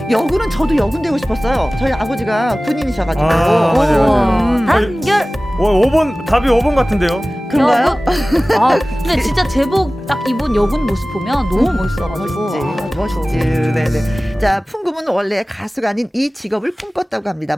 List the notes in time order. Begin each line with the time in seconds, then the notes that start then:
Already playing: D3 E3 G3 B3 E4 G4
0.00 D5 G5
0.15 cross-stick, shaker
0.28 D1 D3 A3 C4 D4 F4 C5 C6, kick, cross-stick, low conga, shaker
0.48 high conga
0.60 A5, shaker
0.78 F1, kick, cross-stick, mid tom, high conga, shaker
0.92 shaker
1.11 high conga
1.23 D1 G5, kick, cross-stick, shaker
1.42 high conga, shaker
1.55 D1, kick, shaker
1.73 mid tom
1.86 D3 D4 F4 C5, kick, cross-stick, high conga, shaker
2.05 shaker
2.17 high conga, low conga, shaker
2.49 D3 D4 F4 C5 F5, low conga, shaker
2.68 cross-stick, shaker
2.80 G1 G3 B3 D4 F4 B4, kick, cross-stick, low conga, shaker
3.00 high conga
3.12 G5, shaker
3.31 A1, cross-stick, mid tom, high conga, shaker
3.44 A5, shaker
3.63 A5, high conga
3.75 G1, cross-stick, open hi-hat, shaker
3.94 high conga, shaker
4.07 G1 G5, kick, shaker
4.38 G3 D4 F4 B4, kick, cross-stick, high conga, shaker
4.57 shaker
4.70 kick, high conga, low conga, shaker
5.01 G3 D4 F4 B4 G5, open hi-hat, low conga, shaker
5.20 cross-stick, shaker
5.33 E1 E3 E4 G4 D5 B5, kick, cross-stick, low conga, shaker
5.53 high conga
5.65 A5, shaker
5.83 G1, kick, cross-stick, mid tom, high conga, shaker
5.97 shaker
6.16 high conga
6.28 E1 G5, kick, cross-stick, shaker
6.47 high conga, shaker
6.60 E1, kick, shaker
6.79 mid tom
6.91 E3 E4 G4 A4, kick, cross-stick, high conga, shaker
7.10 shaker
7.23 high conga, low conga, shaker
7.54 E3 E4 G4 D5 E5, low conga, shaker
7.73 cross-stick, shaker
7.86 E1 E3 E4 G4 C5, kick, cross-stick, low conga, shaker
7.95 D5
8.06 high conga
8.17 G5, shaker
8.36 G1, cross-stick, mid tom, high conga, shaker
8.49 A5, shaker
8.69 high conga
8.81 E1, cross-stick, shaker
8.99 high conga, shaker
9.13 E1 B5, kick, shaker
9.31 mid tom
9.43 E3 E4 G4 D5, kick, cross-stick, high conga, shaker
9.63 shaker
9.75 kick, high conga, low conga, shaker
10.07 E3 E4 G4 D5 B5, low conga, shaker
10.26 cross-stick, shaker
10.38 D1 D3 A3 C4 D4 F4 C5 D6, kick, cross-stick, low conga, shaker
10.58 high conga
10.70 C6, shaker
10.88 F1, kick, cross-stick, mid tom, high conga, shaker
11.02 shaker
11.21 high conga
11.33 D1 C6, kick, cross-stick, shaker
11.52 high conga, shaker
11.65 D1 F6, kick, shaker
11.84 mid tom
11.96 D3 D4 F4 B4 D6, kick, cross-stick, high conga, shaker
12.05 C5 C6
12.15 D6, shaker
12.28 high conga, low conga, shaker
12.59 D3 D4 F4 C5 A5, low conga, shaker
12.78 cross-stick, shaker
12.91 G1 G3 B3 D4 F4 B4 B5, kick, cross-stick, low conga, shaker
13.11 high conga
13.23 G5, shaker
13.41 A1, cross-stick, mid tom, high conga, shaker
13.55 shaker
13.74 high conga
13.86 G1 D5, cross-stick, open hi-hat, shaker
14.05 high conga, shaker
14.18 G1, kick, low conga, shaker